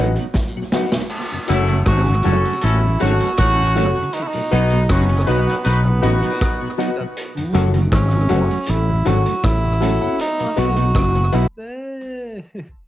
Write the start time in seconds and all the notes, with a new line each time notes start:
Already playing: F#3 F#4 B4 D#5 F#5
0.00 A1 A2
0.16 B2 F#3 B3 D#4 F#4, closed hi-hat
0.20 F#3
0.34 kick, snare
0.57 B2 F#3
0.72 F#3 B3 D#4 F#4 B4 D#5 F#5, snare
0.92 B2 F#3 B3 D#4 F#4, snare
0.96 F#3
1.09 crash
1.30 F#2 C#3, closed hi-hat
1.48 F#1 F#2 F#3 A3 C#4 E4 F#4 A4 C#5 F#5, closed hi-hat
1.67 F#2 C#3 F#3 A3 C#4 F#4, closed hi-hat
1.86 G#1 G#2 A3 C#4 F#4, kick, cross-stick, closed hi-hat
2.05 F#2 C#3, closed hi-hat
2.23 F#1 F#2 F#3 A3 C#4 F#4 A4 C#5 F#5, closed hi-hat
2.45 F#2 C#3 F#3 A3 C#4 F#4, closed hi-hat
2.61 A1 A2 C#4 E4 F#4 A4, closed hi-hat
2.83 F#2 C#3
2.99 G#1 G#2 F#3 A3 C#4 F#4 A4 C#5 F#5, closed hi-hat
3.20 F#2 C#3 F#3 A3 C#4 F#4, closed hi-hat
3.37 A1 A2 A3 C#4 F#4, kick, cross-stick, closed hi-hat
3.59 F#2 C#3
3.75 F#3 A3 C#4 F#4 A4 C#5 F#5, closed hi-hat
3.97 F#2 C#3
4.13 D#4, closed hi-hat
4.23 E4
4.28 D#4
4.33 B2 F#3, closed hi-hat
4.51 B1 B2 F#3 B3 D#4 F#4 B4 D#5 F#5, closed hi-hat
4.70 B2 F#3 B3 D#4 F#4, closed hi-hat
4.89 F#1 F#2 B3 C#4 D#4 F#4, kick, cross-stick, closed hi-hat
5.09 B2 F#3, closed hi-hat
5.26 B1 B2 F#3 B3 D#4 F#4 B4 D#5 F#5, closed hi-hat
5.47 B2 F#3 B3 D#4 F#4, closed hi-hat
5.63 B1 B2 D#4 F#4 B4, closed hi-hat
5.68 B3
5.86 B2 F#3
6.01 A1 A2 F#3 B3 D#4 F#4 B4 D#5 F#5, closed hi-hat
6.23 B2 F#3 B3 D#4 F#4, closed hi-hat
6.41 kick, cross-stick, closed hi-hat
6.62 B2 F#3
6.78 F#3 B3 D#4 F#4 B4 D#5 F#5, closed hi-hat
7.00 B2 F#3
7.17 closed hi-hat
7.37 F#2 C#3, closed hi-hat
7.53 F#1 F#2 F#3 A3 C#4 F#4 A4 C#5 F#5, closed hi-hat
7.74 F#2 C#3 F#3 A3 C#4 F#4, closed hi-hat
7.92 G#1 G#2 C#4, kick, cross-stick, closed hi-hat
8.11 F#2 C#3, closed hi-hat
8.29 F#1 F#2 F#3 A3 C#4 F#4 A4 C#5 F#5, closed hi-hat
8.49 F#2 C#3 F#3 A3 C#4 F#4, closed hi-hat
8.66 A1 A2 E4, closed hi-hat
8.89 F#2 C#3
9.05 G#1 G#2 F#3 A3 C#4 F#4 A4 C#5 F#5, closed hi-hat
9.25 F#2 C#3 F#3 A3 C#4 F#4, closed hi-hat
9.43 A1 A2 E4, kick, cross-stick, closed hi-hat
9.65 F#2 C#3
9.80 F#3 A3 C#4 F#4 A4 C#5 F#5, closed hi-hat
10.00 F#2 C#3 F#4 A4 C#5 F#5
10.19 D#4, closed hi-hat
10.39 B2 F#3, closed hi-hat
10.56 B1 B2 F#3 B3 D#4 F#4 B4 D#5 F#5, closed hi-hat
10.76 B2 F#3 B3 D#4 F#4, closed hi-hat
10.95 F#1 F#2, kick, cross-stick, closed hi-hat
11.15 B2 F#3, closed hi-hat
11.32 B1 B2 F#3 B3 D#4 E4 F#4 B4 D#5 F#5, closed hi-hat